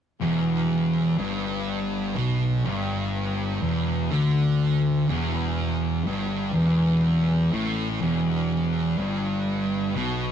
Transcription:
0.20 fingered electric bass E1, distorted electric guitar E2
1.18 fingered electric bass G1, distorted electric guitar G2
2.15 fingered electric bass B1, distorted electric guitar B2
2.65 fingered electric bass G1, distorted electric guitar G2
3.62 fingered electric bass E1, distorted electric guitar E2
4.11 fingered electric bass D2, distorted electric guitar D3
5.09 fingered electric bass E1, distorted electric guitar E2
6.05 fingered electric bass G1, distorted electric guitar G2
6.53 fingered electric bass E1, distorted electric guitar E2
7.52 fingered electric bass A1, distorted electric guitar A2
8.01 fingered electric bass E1, distorted electric guitar E2
8.98 fingered electric bass G1, distorted electric guitar G2
9.95 fingered electric bass B1, distorted electric guitar B2

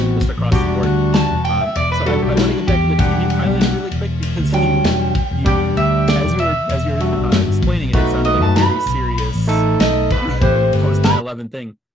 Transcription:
Already playing: fingered electric bass A1, tine electric piano B3 C4 F#4
0.21 kick, ride
0.37 fingered electric bass A1
0.51 fingered electric bass E1, tine electric piano G3 D4 F#4, horn section D4 F#4 G4, kick, ride
0.82 fingered electric bass D2, horn section D4 F#4, ride
1.14 clean electric guitar A5, snare, ride
1.30 fingered electric bass E1
1.45 clean electric guitar G5, ride
1.61 clean electric guitar E5
1.75 fingered electric bass E1, clean electric guitar D5, ride
1.92 clean electric guitar B4
2.06 tine electric piano G3 D4 F#4, clean electric guitar A4, ride
2.22 fingered electric bass B1, clean electric guitar G4
2.36 clean electric guitar E4, snare, ride
2.53 clean electric guitar D4
2.68 fingered electric bass E2, clean electric guitar G4, kick, ride
2.98 fingered electric bass E1, tine electric piano G3 D4 F#5, horn section D4 F#4 G4, kick, ride
3.29 horn section D4 F#5, ride
3.46 fingered electric bass B1
3.61 snare, ride
3.91 fingered electric bass E1, ride
4.23 ride
4.39 fingered electric bass D2
4.52 tine electric piano F#3 G3 D4, clean electric guitar G5, ride
4.84 fingered electric bass E1, snare, ride
5.15 kick, ride
5.31 fingered electric bass E1
5.45 tine electric piano G3 D4 G4, horn section D4 F#4 G4, kick, ride
5.76 fingered electric bass D2, horn section D4 G4, clean electric guitar E5, ride
6.08 clean electric guitar D5, snare, ride
6.24 fingered electric bass E1
6.39 clean electric guitar E5, ride
6.69 fingered electric bass E1, ride
7.00 tine electric piano G3 D4 F#4, ride
7.17 fingered electric bass B1
7.31 fingered electric bass F#1, snare, ride
7.48 fingered electric bass G1
7.62 fingered electric bass A1, kick, ride
7.79 fingered electric bass B1
7.93 fingered electric bass B1, tine electric piano A3 D#4 F#4, horn section D#4 A4 B4, kick, ride
8.24 horn section D#4 A4 B4, clean electric guitar D#5, ride
8.41 fingered electric bass F#2, clean electric guitar A5
8.56 clean electric guitar B5, snare, ride
8.86 fingered electric bass B1, ride
9.18 ride
9.34 fingered electric bass A1
9.47 tine electric piano A3 D#4 A4, ride
9.79 fingered electric bass B1, clean electric guitar D#5, snare, ride
10.11 clean electric guitar B4, kick, ride
10.27 fingered electric bass B1
10.41 fingered electric bass A1, tine electric piano A3 C4 G4, horn section C4 G4 B4, clean electric guitar C5, kick, ride
10.72 fingered electric bass G1, horn section G4 B4, ride
11.04 clean electric guitar B5, snare, ride

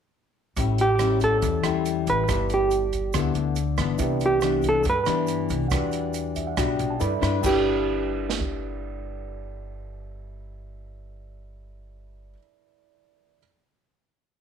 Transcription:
0.56 upright bass A1, nylon-string guitar A2 G3 C#4 E4, kick, closed hi-hat, shaker
0.78 hollow-body jazz guitar G4, closed hi-hat, shaker
0.99 nylon-string guitar G3 C#4 E4, cross-stick, closed hi-hat, shaker
1.20 hollow-body jazz guitar A4, kick, closed hi-hat, shaker
1.42 upright bass E2, nylon-string guitar E3, kick, closed hi-hat, shaker
1.63 upright bass E2, nylon-string guitar G3 C#4 E4, cross-stick, closed hi-hat, shaker
1.85 closed hi-hat, shaker
2.07 upright bass A1, hollow-body jazz guitar B4, kick, closed hi-hat, shaker
2.28 upright bass G1, nylon-string guitar G3 B3 E4 A4, kick, cross-stick, closed hi-hat, shaker
2.49 closed hi-hat, shaker
2.54 hollow-body jazz guitar G4
2.71 closed hi-hat, shaker
2.93 kick, closed hi-hat, shaker
3.13 upright bass D2, nylon-string guitar D3 B3 E4 A4, kick, cross-stick, closed hi-hat, shaker
3.34 upright bass D2, closed hi-hat, shaker
3.56 closed hi-hat, shaker
3.77 upright bass G1, nylon-string guitar E3 B3 D4, kick, cross-stick, closed hi-hat, shaker
3.98 upright bass C2, nylon-string guitar C3, grand piano E4 G4 B4, kick, closed hi-hat, shaker
4.04 grand piano D5
4.20 closed hi-hat, shaker
4.26 hollow-body jazz guitar G4
4.41 nylon-string guitar E3 B3 D4, cross-stick, closed hi-hat, shaker
4.62 kick, closed hi-hat, shaker
4.69 hollow-body jazz guitar A4
4.83 nylon-string guitar G2, upright bass G2, kick, closed hi-hat, shaker
4.90 hollow-body jazz guitar B4
5.05 upright bass G2, nylon-string guitar E3 B3 D4, grand piano E4 G4 B4 E5, cross-stick, closed hi-hat, shaker
5.27 closed hi-hat, shaker
5.49 upright bass C2, kick, closed hi-hat, shaker
5.68 upright bass E2, nylon-string guitar E3 G3 D4 F#4, grand piano B4 F#5, kick, cross-stick, closed hi-hat, shaker
5.74 grand piano D5
5.91 closed hi-hat, shaker
6.13 closed hi-hat, shaker
6.35 grand piano E5, kick, closed hi-hat, shaker
6.47 grand piano F#5
6.57 upright bass B1, nylon-string guitar B2 G3 D4 F#4, grand piano G5, kick, cross-stick, closed hi-hat, shaker
6.79 upright bass B1, closed hi-hat, shaker
6.90 grand piano A5
7.00 upright bass G2, nylon-string guitar D4 E4 B4, grand piano E4 A4 B4 D5 B5, closed hi-hat, shaker
7.21 upright bass G2, nylon-string guitar D4 E4 B4, kick, cross-stick, closed hi-hat, shaker
7.39 nylon-string guitar G3, grand piano E4 A4
7.43 upright bass G1, nylon-string guitar D4 E4, hollow-body jazz guitar G4, grand piano B4, kick, crash, shaker
7.47 nylon-string guitar B4, grand piano D5
8.30 snare
8.40 kick

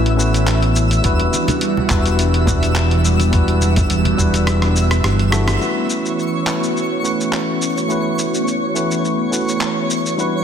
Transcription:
Already playing: fingered electric bass A1, analog synth pad E3 A3 B3 C#4 E4, tine electric piano A3 C#4 E4 F#4 B4, synth texture E5 E6
0.06 closed hi-hat
0.17 tine electric piano A3 C#4 E4 F#4 B4, shaker
0.34 closed hi-hat, shaker
0.47 clap, closed hi-hat, shaker
0.62 closed hi-hat
0.76 shaker
0.91 closed hi-hat, shaker
1.01 fingered electric bass E1, analog synth pad E3 G3 B3 D4 F#4, tine electric piano G3 D4 E4 F#4, kick, closed hi-hat, shaker
1.06 tine electric piano B4
1.20 closed hi-hat
1.34 high conga, shaker
1.48 closed hi-hat, low conga, shaker
1.61 closed hi-hat, shaker
1.77 low conga
1.88 fingered electric bass E1, tine electric piano G3 D4 E4 F#4 B4, kick, clap, shaker
2.06 closed hi-hat, shaker
2.19 closed hi-hat, shaker
2.34 closed hi-hat
2.45 tine electric piano G3 D4 E4 F#4 B4, kick, low conga, shaker
2.63 closed hi-hat, shaker
2.75 clap, closed hi-hat, shaker
2.91 closed hi-hat
3.05 shaker
3.20 closed hi-hat, high conga, shaker
3.30 tine electric piano G3 D4 E4 F#4, kick, closed hi-hat, shaker
3.35 tine electric piano B4
3.48 closed hi-hat
3.61 high conga, shaker
3.76 kick, closed hi-hat, low conga, shaker
3.90 fingered electric bass E1, closed hi-hat, shaker
4.05 closed hi-hat, low conga
4.17 fingered electric bass E1, tine electric piano G3 D4 E4 F#4 B4, kick, shaker
4.34 closed hi-hat, high conga, shaker
4.47 cross-stick, closed hi-hat, shaker
4.62 cross-stick, closed hi-hat
4.76 shaker
4.91 cross-stick, closed hi-hat, shaker
5.04 fingered electric bass G1, cross-stick, closed hi-hat, shaker
5.19 closed hi-hat
5.30 tine electric piano G3 D4 E4 F#4 A4, cross-stick, shaker
5.47 cross-stick, closed hi-hat, high conga, shaker
5.58 analog synth pad E3 A3 B3 C#4 F#4, tine electric piano A3 C#4 E4 F#4, synth texture C#5, shaker
5.62 tine electric piano B4, synth texture C#6
5.90 shaker
6.06 shaker
6.19 shaker
6.46 tine electric piano A3 C#4 E4 F#4 B4, clap, shaker
6.63 shaker
6.77 shaker
7.03 tine electric piano A3 C#4 E4 F#4 B4, shaker
7.21 shaker
7.33 clap, shaker
7.62 shaker
7.77 shaker
7.88 tine electric piano A3 C#4 E4 F#4, shaker
7.92 tine electric piano B4
8.19 shaker
8.34 shaker
8.47 shaker
8.74 tine electric piano A3 C#4 E4 F#4 B4, shaker
8.91 shaker
9.05 shaker
9.31 tine electric piano A3 C#4 E4 F#4 B4, shaker
9.49 shaker
9.61 clap, shaker
9.90 shaker
10.06 shaker
10.16 tine electric piano G3 D4 E4 F#4, analog synth pad G3 D4 F#4, shaker
10.20 tine electric piano B4

